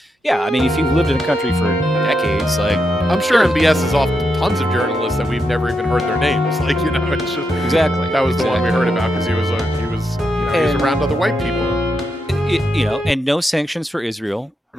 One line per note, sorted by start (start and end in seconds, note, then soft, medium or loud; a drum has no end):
0.30 0.61 G#4 medium
0.58 0.84 D#2 medium
0.58 1.48 C4 medium
0.58 1.48 F4 medium
0.58 1.48 F#4 medium
0.58 1.48 A#4 medium
0.58 1.79 A#4 medium
0.58 cajon bass medium
0.75 cajon slap soft
0.89 1.14 D#2 medium
0.89 cajon slap soft
1.05 cajon bass medium
1.20 cajon slap loud
1.49 1.74 F2 medium
1.64 1.90 C4 medium
1.64 1.90 F4 medium
1.64 1.90 F#4 medium
1.64 1.90 C5 medium
1.80 2.04 D#3 medium
1.80 2.43 C5 loud
1.80 cajon slap medium
1.94 2.68 C4 medium
1.94 2.69 F4 medium
1.94 2.68 F#4 medium
1.94 2.70 A#4 medium
2.09 cajon slap soft
2.24 2.37 D#2 medium
2.24 cajon bass medium
2.39 2.64 D#2 medium
2.39 3.03 D#5 loud
2.39 cajon slap loud
2.69 2.95 F2 medium
2.69 3.58 C4 medium
2.69 3.58 D#4 medium
2.69 3.58 F#4 medium
2.69 3.59 A4 medium
2.69 cajon bass loud
2.99 3.12 F2 loud
2.99 3.62 C5 loud
2.99 cajon slap soft
3.15 cajon slap soft
3.29 cajon slap soft
3.45 3.57 D#2 medium
3.45 cajon bass medium
3.60 3.85 F2 medium
3.60 3.92 A#4 medium
3.60 cajon slap loud
3.74 4.38 C4 medium
3.74 4.38 D#4 medium
3.74 4.38 F#4 medium
3.74 3.81 G#4 medium
3.82 4.41 A4 medium
3.89 4.14 C2 medium
3.89 4.80 A4 medium
3.89 cajon bass medium
4.19 4.45 D#2 medium
4.19 cajon slap medium
4.49 4.74 F#2 medium
4.49 4.75 C4 medium
4.49 4.75 D#4 medium
4.49 4.75 F#4 medium
4.49 4.75 A4 medium
4.49 cajon bass medium
4.78 5.30 C4 medium
4.78 5.30 D#4 medium
4.78 5.30 F#4 medium
4.78 5.30 A4 medium
4.78 cajon slap soft
4.78 cajon slap medium
4.95 cajon slap medium
5.09 5.35 C#2 medium
5.09 cajon bass medium
5.25 cajon bass medium
5.39 5.64 D#2 loud
5.39 6.62 F#4 medium
5.39 cajon bass medium
5.55 cajon slap soft
5.69 cajon bass medium
5.84 5.97 D#2 medium
5.84 cajon slap soft
6.00 6.38 C4 medium
6.00 6.38 F#4 medium
6.00 6.38 A#4 medium
6.00 6.38 F5 medium
6.00 cajon slap loud
6.15 6.27 D#2 medium
6.15 cajon slap soft
6.29 6.55 D#3 medium
6.29 cajon bass medium
6.44 6.70 C4 medium
6.44 6.70 F4 medium
6.44 6.70 F#4 medium
6.44 6.70 A#4 medium
6.44 cajon slap soft
6.59 6.84 D#2 medium
6.59 7.49 F4 medium
6.59 cajon bass medium
6.59 cajon slap medium
6.74 7.50 F#3 medium
6.74 7.48 C4 medium
6.74 7.50 F4 medium
6.74 7.50 C5 medium
6.74 cajon slap soft
6.89 7.14 D#2 medium
6.89 cajon slap soft
7.05 cajon slap soft
7.20 cajon slap loud
7.34 cajon slap soft
7.49 7.74 F2 medium
7.49 8.26 C4 medium
7.49 8.26 D#4 medium
7.49 8.26 F#4 medium
7.49 8.06 A4 medium
7.49 8.26 A4 medium
7.49 cajon bass medium
7.64 cajon slap soft
7.79 8.05 F2 medium
7.79 cajon slap soft
7.94 cajon slap soft
8.09 8.41 A4 medium
8.09 cajon slap soft
8.24 8.37 F2 medium
8.24 cajon slap soft
8.39 8.77 C4 medium
8.39 8.78 D#4 medium
8.39 8.78 F#4 medium
8.39 8.72 C5 medium
8.39 8.78 C5 medium
8.39 cajon slap medium
8.54 8.67 F2 medium
8.54 cajon slap soft
8.69 8.95 F3 medium
8.69 9.01 A#4 medium
8.69 cajon bass medium
8.83 9.09 C4 medium
8.83 9.10 D#4 medium
8.83 9.10 F#4 medium
8.83 9.10 A4 medium
8.83 cajon slap soft
8.99 9.24 F2 medium
8.99 9.90 A4 medium
8.99 cajon bass medium
8.99 cajon slap soft
9.14 10.16 C4 medium
9.14 10.16 D#4 medium
9.14 10.16 F#4 medium
9.14 10.17 A4 medium
9.14 cajon slap soft
9.28 9.54 F#2 medium
9.28 cajon slap soft
9.45 cajon slap soft
9.59 9.84 D#2 medium
9.59 cajon slap loud
9.74 cajon bass medium
9.89 10.15 A1 medium
9.89 cajon slap soft
10.04 cajon slap soft
10.19 10.44 A#1 medium
10.19 11.05 G#4 loud
10.19 cajon bass medium
10.34 cajon slap soft
10.49 cajon bass medium
10.64 10.77 A#1 medium
10.64 cajon slap soft
10.79 11.17 C4 medium
10.79 11.17 C#4 medium
10.79 11.18 F4 medium
10.79 11.18 G#4 medium
10.79 cajon slap loud
10.94 11.07 A#1 loud
10.94 cajon slap soft
11.09 11.35 A#2 medium
11.09 cajon bass medium
11.24 11.50 C4 medium
11.24 11.50 C#4 medium
11.24 11.50 F4 medium
11.24 11.50 G#4 medium
11.24 cajon slap soft
11.39 11.64 A#1 medium
11.39 11.96 F4 loud
11.39 cajon bass medium
11.39 cajon slap soft
11.54 12.56 C4 medium
11.54 12.56 C#4 medium
11.54 12.57 F4 medium
11.54 12.57 G#4 medium
11.54 cajon slap soft
11.69 11.95 A#1 medium
11.69 cajon slap soft
11.84 cajon slap soft
11.99 cajon slap loud
12.14 cajon slap soft
12.29 12.54 F#1 medium
12.29 12.86 G#4 medium
12.29 cajon bass medium
12.44 cajon slap soft
12.59 12.84 G#1 medium
12.59 cajon bass medium
12.74 cajon slap soft
12.89 13.10 G#4 medium
12.89 cajon slap soft
13.04 13.10 G#1 medium
13.04 cajon slap soft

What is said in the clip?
yeah, I mean, if you've lived in a country for decades, like I'm sure. MBS is off tons of journalists that we've never even heard their names. Like you know, it's just Exactly, that was the one we heard about because he was a he was you know he was around other white people. it, you know, and no sanctions for Israel,